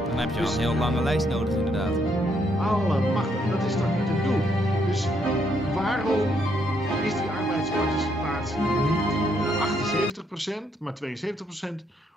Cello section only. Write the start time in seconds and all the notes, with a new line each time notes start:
0.08 D#3
2.71 G4
3.12 D#4
3.55 D4
3.98 B4
4.40 G4
4.82 D4
6.06 D#4
6.48 G4
6.89 F4
7.31 D#4
7.73 F4
8.14 D#4
8.55 F4
8.96 D#4
9.39 F4
9.81 G#4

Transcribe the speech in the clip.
Dan heb je dus, een heel uh, lange lijst nodig, inderdaad. Allemachtig, dat is toch niet te doen? Dus waarom is die arbeidsparticipatie niet 78%, eh, maar 72%?